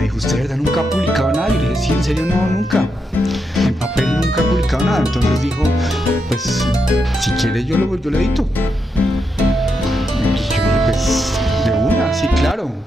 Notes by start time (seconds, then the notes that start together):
Already playing: A1
0.23 D3 F3 C4 D4 A4
0.64 E2 E3 A3 D4 E4 A4 B4
0.92 D5
1.07 E3 A3 D4 E4 A4 E5
1.34 C#5
1.47 B1 E3 A3 D4 E4 A4 D5
1.75 F4
1.89 E3 A3 D4 E4 A4
2.17 C5
2.29 A1 E3 G3 C4 E4 A4
2.72 E3 G3 C4 E4 A4
3.13 E2 E3 G3 C4 E4 A4
3.55 E3 G3 C4 E4 A4
3.81 F5
3.96 B1 B2 F#3 A3 D#4 F#4 F#5
4.22 D#5
4.37 B1 B2 F#3 A3 D#4 F#4 B4
4.63 F#4
4.79 C#2 B2 F#3 A3 D#4 F#4 G#4
5.05 F#4
5.21 D#2 B2 F#3 A3 D#4 F#4 G#4
5.36 A4
5.51 F#4
5.62 E2 E3 B3 D4 F4 G#4
5.91 G#4
6.05 E3 B3 D4 G#4 A#4
6.32 C5
6.45 B1 E3 B3 D4 G#4 B4
6.60 D5
6.74 F5
6.87 E3 B3 D4 G#4 G#5
7.14 G5
7.28 A1 E3 G3 C4 E4 A4
7.72 E3 G3 C4 E4 A4
8.12 E1 E3 G3 C4 E4 A4
8.55 E3 G3 C4 E4 A4
8.95 A1 E3 G3 C4 E4 A4
9.38 F1 E3 G3 A3 C4 E4 A4
9.68 B3
9.79 G1 E3 G3 C4 E4 A4
10.08 D4
10.22 A1 E3 G3 C4 E4 A4
10.50 E4
10.63 F1 F3 A3 C4 E4 A4
10.93 C4
11.04 A1 F3 A3 C4 E4 A4
11.34 A3
11.46 E2 F3 A3 C4 E4 A4
11.73 D4
11.88 F2 F3 A3 C4 E4 A4
12.28 D2 D3 F3 C4 F4
12.32 D4 A4